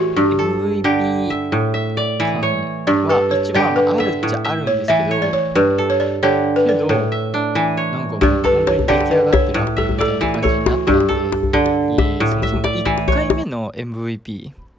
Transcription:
Already playing: A2 E3 F#4 C#5 D5
0.16 G2 G4
0.39 A4
0.84 D3 G4
1.30 E5
1.52 A2
1.74 E5
1.97 D5
2.20 E3
2.43 C#5
2.87 G2 D5
3.09 A4 B4
3.31 C#5
3.55 D3 G4 D5
3.76 B4
3.98 A4 E5
4.23 A2
4.45 E5
4.67 C#5
4.88 E3 E5
5.11 C#5
5.22 D5
5.33 C#5
5.55 G2 B4
5.78 A4
5.90 C#5
6.00 D5
6.23 D3 G4 C#5
6.56 B4
6.69 D5
6.89 A2 C#5
7.12 E5
7.34 D4
7.55 E3
7.77 C#5
8.21 G2 D5, djembe bass
8.44 A4 B4, djembe tone
8.67 C#5, djembe slap
8.79 djembe bass
8.88 D3 G4 D5, djembe tone
9.00 djembe slap
9.11 B4
9.32 C#5 E5, djembe slap, djembe tone, djembe bass
9.54 A2, djembe slap
9.67 djembe slap
9.77 A4 E5, djembe tone
9.89 djembe bass
9.98 A4 D5, djembe slap
10.21 E3, djembe tone
10.34 djembe slap
10.43 A4 C#5, djembe bass
10.66 F#4, djembe slap, djembe tone
10.87 G2 G4, djembe bass
11.00 djembe slap
11.09 A4, djembe tone
11.32 djembe slap
11.43 djembe bass
11.53 D3, djembe tone
11.66 djembe slap
11.98 E5, djembe slap, djembe tone, djembe bass
12.20 A2, djembe slap
12.32 djembe slap
12.42 E5, djembe tone
12.54 djembe bass
12.64 D5, djembe slap
12.85 E3, djembe tone
12.98 djembe slap
13.08 C#5, djembe bass
13.30 djembe slap, djembe tone

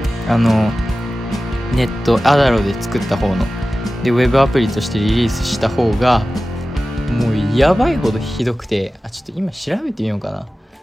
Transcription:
0.04 A#1 A#2 F3 A#3 D4 F4, kick, crash
0.26 A#1
0.46 F2 A#2 F3 A#3, snare, open hi-hat
0.67 A#1 A#2 F3 A#3
0.79 kick
0.89 A#1 A#2 F3 A#3, kick, open hi-hat
1.09 A#1
1.31 A#1 A#2 F3 A#3, snare, open hi-hat
1.52 G1 A#2 F3 A#3, kick
1.72 A#1 A#2 F3 A#3, kick, open hi-hat
1.96 A#1
2.14 F2 A#2 F3 A#3, snare, open hi-hat
2.34 A#1 A#2 F3 A#3
2.47 kick
2.57 A#1 A#2 F3 A#3, kick, open hi-hat
2.79 A#1
2.97 A#1 A#2 F3 A#3, open hi-hat
3.01 snare
3.19 G1 A#2 F3 A#3, kick
3.40 A#1 A#2 F3 A#3, kick, open hi-hat
3.62 A#1, kick
3.73 kick
3.83 A#1, snare, open hi-hat
4.04 A#2
4.23 A#1 A#2 F3 A#3, kick, open hi-hat
4.46 A#1, kick
4.66 E1, snare, open hi-hat
5.08 F1 F2 C3 F3, kick, open hi-hat
5.30 F1, kick
5.40 kick
5.51 F1, snare, open hi-hat
5.71 F2
5.90 F1 F2 C3 F3, kick, open hi-hat
6.14 F1, kick
6.34 F1, snare, open hi-hat
6.75 D2 D3 A3 D4, kick, open hi-hat
6.97 D2, kick
7.08 kick
7.18 D2, snare, open hi-hat
7.40 D3
7.58 D2 D3 A3 D4, kick, open hi-hat
7.82 D2, kick
8.03 F#1, snare, open hi-hat

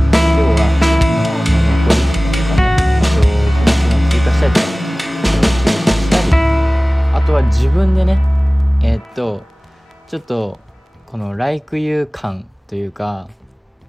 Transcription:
Already playing: C#2 E3 C#4
0.13 E4, snare, ride
0.57 ride
0.81 E4, snare
1.01 kick, ride
1.25 ride
1.46 C#2, ride
1.90 snare, ride
2.14 G#1, ride
2.33 ride
2.58 F#4, kick
2.78 C#2, kick, ride
3.02 snare
3.22 kick, ride
3.67 snare, ride
3.91 ride
4.11 ride
4.55 snare, ride
4.99 ride
5.24 G#1, snare
5.43 B1, snare, ride
5.67 snare, ride
5.87 G#1, snare, ride
6.12 snare, ride
6.32 C#2 E4, kick

